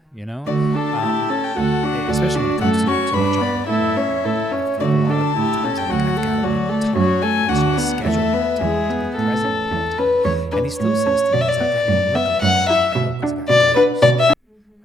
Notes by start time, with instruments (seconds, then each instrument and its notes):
0.46 cello D3, viola A3, violin F#4 D5
0.75 viola D4, violin A4 A5
1.02 cello A2, viola E4, violin G4
1.29 viola C#4, violin A4
1.44 violin G5
1.56 cello D2, viola F#4, violin A4 F#5
1.83 viola D4, violin F#4
2.08 cello D2, viola F#4, violin A4 D5
2.35 viola D4, violin F#4
2.61 cello F#2, viola A3, violin A4 F#5
2.87 viola C#4, violin F#4 C#6
3.14 cello G2, viola D4, violin B4 B5
3.41 viola B3, violin D5
3.67 cello A2, viola E4, violin A4 E5
3.96 viola C#4, violin C#5
4.24 cello A2, viola E4, violin A4
4.51 viola C#4, violin C#5
4.80 cello D3, viola A3, violin F#4 D5
5.09 viola D4, violin A4 A5
5.36 cello A2, viola E4, violin G4
5.64 viola C#4, violin A4
5.77 violin G5
5.90 cello D2, viola F#3, violin F#4 F#5
6.17 viola A3, violin A4
6.43 cello D2, viola F#3, violin F#4 D5
6.69 viola A3, violin A4
6.95 cello F#2, viola F#3, violin F#4 C#5
7.22 viola A3, violin A4 G#5
7.49 cello D2, viola D4, violin F#4 F#5
7.77 viola B3, violin D4
8.05 cello E2, viola A3, violin A4 E5
8.33 viola B3, violin B4
8.61 cello E2, viola G#3, violin G#4
8.89 viola B3
9.16 cello A2, violin A4
9.44 viola C#4, violin A5
9.71 cello E2
9.98 viola C#4, violin B4 A5
10.24 cello E2, violin C#5
10.51 viola D4, violin B4 G#5
10.79 cello A2, violin C#5
11.06 viola C#4, violin A5
11.33 cello B2, violin D5
11.41 violin E5
11.48 violin D5
11.61 viola B3, violin F#5
11.88 cello F#2
12.15 viola B3, violin E5 F#5
12.42 cello F#2, violin F#5
12.68 viola E4, violin E5 A#5
12.96 cello B2
13.22 viola D4, violin F#5
13.49 cello B2, violin D5
13.75 viola D4, violin B4 F#5
14.02 cello B2, violin D5
14.20 violin E5
14.29 viola D4, violin G#5